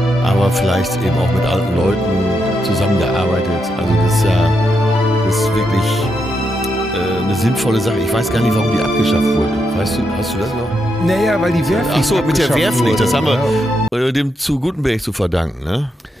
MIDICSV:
0, 0, Header, 1, 6, 480
1, 0, Start_track
1, 0, Key_signature, 0, "major"
1, 0, Tempo, 816327
1, 202, Tempo, 717703
1, 682, Tempo, 707547
1, 1149, Time_signature, 3, 2, 24, 8
1, 2587, Key_signature, 0, "minor"
1, 3562, Tempo, 745342
1, 5962, Tempo, 802139
1, 6442, Tempo, 858369
1, 6922, Tempo, 902256
1, 7882, Tempo, 841515
1, 8670, End_track
2, 0, Start_track
2, 0, Title_t, "Violin section"
2, 0, Program_c, 0, 48
2, 0, Note_on_c, 0, 74, 55
2, 173, Note_off_c, 0, 74, 0
2, 193, Note_on_c, 0, 79, 65
2, 676, Note_on_c, 0, 77, 50
2, 677, Note_off_c, 0, 79, 0
2, 1142, Note_on_c, 0, 76, 71
2, 1146, Note_off_c, 0, 77, 0
2, 2323, Note_off_c, 0, 76, 0
2, 2344, Note_on_c, 0, 79, 61
2, 2583, Note_off_c, 0, 79, 0
2, 2583, Note_on_c, 0, 81, 69
2, 3298, Note_off_c, 0, 81, 0
2, 3312, Note_on_c, 0, 83, 60
2, 3561, Note_off_c, 0, 83, 0
2, 3563, Note_on_c, 0, 84, 61
2, 4029, Note_on_c, 0, 88, 69
2, 4033, Note_off_c, 0, 84, 0
2, 4979, Note_off_c, 0, 88, 0
2, 5463, Note_on_c, 0, 86, 66
2, 6170, Note_off_c, 0, 86, 0
2, 6195, Note_on_c, 0, 79, 53
2, 6438, Note_on_c, 0, 80, 46
2, 6441, Note_off_c, 0, 79, 0
2, 6909, Note_off_c, 0, 80, 0
2, 6916, Note_on_c, 0, 80, 53
2, 7395, Note_off_c, 0, 80, 0
2, 7400, Note_on_c, 0, 81, 40
2, 7868, Note_on_c, 0, 83, 56
2, 7878, Note_off_c, 0, 81, 0
2, 8343, Note_off_c, 0, 83, 0
2, 8369, Note_on_c, 0, 81, 59
2, 8670, Note_off_c, 0, 81, 0
2, 8670, End_track
3, 0, Start_track
3, 0, Title_t, "Violin section"
3, 0, Program_c, 1, 48
3, 0, Note_on_c, 1, 71, 39
3, 0, Note_on_c, 1, 74, 41
3, 187, Note_off_c, 1, 71, 0
3, 188, Note_off_c, 1, 74, 0
3, 194, Note_on_c, 1, 71, 44
3, 195, Note_on_c, 1, 74, 41
3, 669, Note_off_c, 1, 74, 0
3, 678, Note_on_c, 1, 76, 44
3, 908, Note_on_c, 1, 74, 40
3, 914, Note_off_c, 1, 76, 0
3, 1126, Note_off_c, 1, 71, 0
3, 1145, Note_off_c, 1, 74, 0
3, 1145, Note_on_c, 1, 67, 44
3, 1145, Note_on_c, 1, 72, 49
3, 1615, Note_off_c, 1, 67, 0
3, 1624, Note_on_c, 1, 67, 47
3, 2558, Note_off_c, 1, 72, 0
3, 2565, Note_off_c, 1, 67, 0
3, 2582, Note_on_c, 1, 76, 43
3, 2584, Note_on_c, 1, 69, 46
3, 3058, Note_off_c, 1, 69, 0
3, 3059, Note_off_c, 1, 76, 0
3, 3064, Note_on_c, 1, 74, 43
3, 3066, Note_on_c, 1, 69, 43
3, 3549, Note_off_c, 1, 69, 0
3, 3558, Note_off_c, 1, 74, 0
3, 3566, Note_on_c, 1, 69, 43
3, 3568, Note_on_c, 1, 72, 45
3, 4026, Note_off_c, 1, 69, 0
3, 4027, Note_off_c, 1, 72, 0
3, 4032, Note_on_c, 1, 79, 48
3, 4036, Note_on_c, 1, 64, 45
3, 4508, Note_on_c, 1, 67, 45
3, 4515, Note_off_c, 1, 64, 0
3, 4757, Note_off_c, 1, 67, 0
3, 4758, Note_on_c, 1, 64, 43
3, 5000, Note_off_c, 1, 79, 0
3, 5004, Note_on_c, 1, 76, 40
3, 5459, Note_off_c, 1, 64, 0
3, 5475, Note_on_c, 1, 74, 40
3, 5476, Note_off_c, 1, 76, 0
3, 5476, Note_on_c, 1, 65, 42
3, 5949, Note_off_c, 1, 65, 0
3, 5949, Note_off_c, 1, 74, 0
3, 5957, Note_on_c, 1, 65, 38
3, 5957, Note_on_c, 1, 74, 38
3, 6430, Note_off_c, 1, 74, 0
3, 6431, Note_off_c, 1, 65, 0
3, 6444, Note_on_c, 1, 71, 36
3, 6449, Note_on_c, 1, 64, 38
3, 6914, Note_off_c, 1, 64, 0
3, 6921, Note_on_c, 1, 64, 36
3, 6923, Note_off_c, 1, 71, 0
3, 6924, Note_on_c, 1, 72, 37
3, 7862, Note_off_c, 1, 64, 0
3, 7864, Note_off_c, 1, 72, 0
3, 7880, Note_on_c, 1, 83, 45
3, 8350, Note_off_c, 1, 83, 0
3, 8369, Note_on_c, 1, 81, 55
3, 8670, Note_off_c, 1, 81, 0
3, 8670, End_track
4, 0, Start_track
4, 0, Title_t, "Viola section"
4, 0, Program_c, 2, 48
4, 0, Note_on_c, 2, 59, 39
4, 0, Note_on_c, 2, 64, 41
4, 185, Note_off_c, 2, 64, 0
4, 187, Note_off_c, 2, 59, 0
4, 194, Note_on_c, 2, 59, 41
4, 198, Note_on_c, 2, 62, 41
4, 669, Note_off_c, 2, 62, 0
4, 677, Note_on_c, 2, 62, 47
4, 1126, Note_off_c, 2, 59, 0
4, 1135, Note_on_c, 2, 57, 42
4, 1136, Note_on_c, 2, 64, 48
4, 1137, Note_off_c, 2, 62, 0
4, 1613, Note_off_c, 2, 57, 0
4, 1623, Note_on_c, 2, 55, 49
4, 1863, Note_off_c, 2, 55, 0
4, 1872, Note_on_c, 2, 55, 42
4, 2092, Note_off_c, 2, 64, 0
4, 2118, Note_on_c, 2, 60, 46
4, 2347, Note_off_c, 2, 60, 0
4, 2355, Note_on_c, 2, 62, 45
4, 2570, Note_off_c, 2, 55, 0
4, 2587, Note_on_c, 2, 64, 45
4, 2588, Note_on_c, 2, 60, 47
4, 2589, Note_off_c, 2, 62, 0
4, 2829, Note_off_c, 2, 60, 0
4, 2836, Note_on_c, 2, 62, 45
4, 3071, Note_off_c, 2, 64, 0
4, 3081, Note_on_c, 2, 65, 48
4, 3315, Note_off_c, 2, 65, 0
4, 3317, Note_on_c, 2, 64, 44
4, 3556, Note_off_c, 2, 64, 0
4, 3564, Note_on_c, 2, 64, 50
4, 3791, Note_on_c, 2, 65, 48
4, 3794, Note_off_c, 2, 64, 0
4, 4030, Note_off_c, 2, 65, 0
4, 4033, Note_on_c, 2, 67, 47
4, 4035, Note_on_c, 2, 60, 47
4, 4036, Note_off_c, 2, 62, 0
4, 4266, Note_off_c, 2, 60, 0
4, 4266, Note_on_c, 2, 58, 48
4, 4989, Note_off_c, 2, 67, 0
4, 4997, Note_on_c, 2, 67, 44
4, 5463, Note_off_c, 2, 67, 0
4, 5469, Note_on_c, 2, 65, 42
4, 5471, Note_on_c, 2, 57, 47
4, 5472, Note_off_c, 2, 58, 0
4, 5697, Note_off_c, 2, 65, 0
4, 5705, Note_on_c, 2, 65, 44
4, 5946, Note_on_c, 2, 62, 42
4, 5952, Note_off_c, 2, 65, 0
4, 6191, Note_on_c, 2, 64, 36
4, 6192, Note_off_c, 2, 62, 0
4, 6434, Note_on_c, 2, 56, 43
4, 6441, Note_off_c, 2, 57, 0
4, 6667, Note_on_c, 2, 59, 37
4, 6668, Note_off_c, 2, 56, 0
4, 6909, Note_off_c, 2, 64, 0
4, 6916, Note_on_c, 2, 64, 40
4, 6917, Note_on_c, 2, 60, 38
4, 6918, Note_off_c, 2, 59, 0
4, 8226, Note_off_c, 2, 64, 0
4, 8249, Note_off_c, 2, 60, 0
4, 8372, Note_on_c, 2, 57, 44
4, 8372, Note_on_c, 2, 69, 43
4, 8479, Note_off_c, 2, 69, 0
4, 8480, Note_off_c, 2, 57, 0
4, 8484, Note_on_c, 2, 72, 38
4, 8486, Note_on_c, 2, 60, 37
4, 8599, Note_on_c, 2, 69, 36
4, 8601, Note_on_c, 2, 57, 38
4, 8602, Note_off_c, 2, 72, 0
4, 8603, Note_off_c, 2, 60, 0
4, 8670, Note_off_c, 2, 57, 0
4, 8670, Note_off_c, 2, 69, 0
4, 8670, End_track
5, 0, Start_track
5, 0, Title_t, "Cello section"
5, 0, Program_c, 3, 48
5, 0, Note_on_c, 3, 47, 40
5, 1147, Note_off_c, 3, 47, 0
5, 1147, Note_on_c, 3, 48, 49
5, 2559, Note_off_c, 3, 48, 0
5, 2584, Note_on_c, 3, 45, 48
5, 4006, Note_off_c, 3, 45, 0
5, 4035, Note_on_c, 3, 36, 50
5, 5450, Note_off_c, 3, 36, 0
5, 5476, Note_on_c, 3, 38, 43
5, 6440, Note_on_c, 3, 40, 41
5, 6443, Note_off_c, 3, 38, 0
5, 6911, Note_off_c, 3, 40, 0
5, 6922, Note_on_c, 3, 45, 35
5, 7350, Note_off_c, 3, 45, 0
5, 7409, Note_on_c, 3, 50, 48
5, 7631, Note_off_c, 3, 50, 0
5, 7646, Note_on_c, 3, 48, 38
5, 7878, Note_on_c, 3, 47, 40
5, 7879, Note_on_c, 3, 59, 45
5, 7881, Note_off_c, 3, 48, 0
5, 8125, Note_on_c, 3, 45, 39
5, 8126, Note_off_c, 3, 47, 0
5, 8349, Note_off_c, 3, 59, 0
5, 8369, Note_off_c, 3, 45, 0
5, 8369, Note_on_c, 3, 57, 48
5, 8670, Note_off_c, 3, 57, 0
5, 8670, End_track
6, 0, Start_track
6, 0, Title_t, "Double bass section"
6, 0, Program_c, 4, 48
6, 0, Note_on_c, 4, 35, 41
6, 177, Note_off_c, 4, 35, 0
6, 1142, Note_on_c, 4, 36, 44
6, 1599, Note_off_c, 4, 36, 0
6, 2583, Note_on_c, 4, 33, 46
6, 3042, Note_off_c, 4, 33, 0
6, 4029, Note_on_c, 4, 36, 42
6, 4485, Note_off_c, 4, 36, 0
6, 5471, Note_on_c, 4, 38, 45
6, 5935, Note_off_c, 4, 38, 0
6, 6440, Note_on_c, 4, 28, 35
6, 6898, Note_off_c, 4, 28, 0
6, 6916, Note_on_c, 4, 33, 34
6, 7383, Note_off_c, 4, 33, 0
6, 8371, Note_on_c, 4, 33, 50
6, 8670, Note_off_c, 4, 33, 0
6, 8670, End_track
0, 0, End_of_file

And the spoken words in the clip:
aber vielleicht eben auch mit alten Leuten zusammengearbeitet. Also das ist ja, das ist wirklich äh, eine sinnvolle Sache. Ich weiß gar nicht, warum die abgeschafft wurde. Weißt du, hast du das noch? Naja, weil die Wehrpflicht Ach so, mit der Wehrpflicht, wurde, das haben wir dem zu Gutenberg zu verdanken, ne?